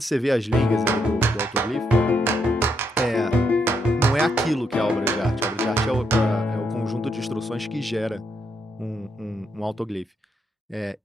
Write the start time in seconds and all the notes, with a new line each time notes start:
0.52 A2 E3 A3 C#4 E4, cajon bass
0.70 A3 C#4 E4
0.87 E3 A3 C#4 E4, cajon slap, clap
1.04 A3 C#4 E4, cajon bass, cajon slap
1.21 muted nylon-string guitar stroke, cajon bass, clap
1.40 clap
1.56 cajon slap, clap
1.74 A3 C#4 E4
1.90 F2 C3 F3 A3 C4 F4, cajon bass
2.08 F3 A3 C4 F4
2.26 F3 A3 C4 F4, cajon slap, clap
2.44 F3 A3 C4 F4, cajon bass, cajon slap
2.61 muted nylon-string guitar stroke, cajon bass, cajon slap, clap
2.80 clap
2.97 cajon slap, clap
3.14 F3 A3 C4 F4
3.31 G3 B3 F4, cajon bass
3.49 B3 F4
3.67 G3 B3 F4, cajon slap, clap
3.84 B3 F4, cajon bass
4.02 muted nylon-string guitar stroke, cajon bass, clap
4.19 B3 F4, clap
4.37 cajon slap, clap
4.72 C3 E3 G3 C4 E4, cajon slap
4.89 G3 C4 E4, cajon slap
5.06 E3 G3 C4 E4, cajon slap, clap
5.23 G3 C4 E4, cajon bass
5.41 muted nylon-string guitar stroke, clap
5.58 A3 C#4 E4, clap
5.77 cajon bass, clap
5.94 cajon bass
6.11 A2 E3 A3 C#4 E4, cajon bass, clap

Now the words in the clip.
você vê as linhas ali do, do autoglyph, é, não é aquilo que é a obra de arte. A obra de arte é o, é, é o conjunto de instruções que gera um, um, um. É,